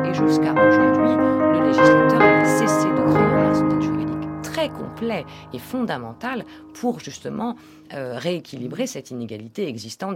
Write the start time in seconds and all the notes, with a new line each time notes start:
Already playing: G#2 D#3 C4 D#4 C5
0.18 D#3
0.56 G#2 C5
0.79 C4
0.99 D#4
1.19 C4
1.40 D#4
1.59 C4
1.78 D#3 C5
2.00 C4
2.20 D#4 G#4
2.43 C4
2.66 D#4
2.90 C4
2.97 G#1
3.05 D#2
3.12 D#3 G#4
3.19 G#3
3.26 C4
3.33 D#4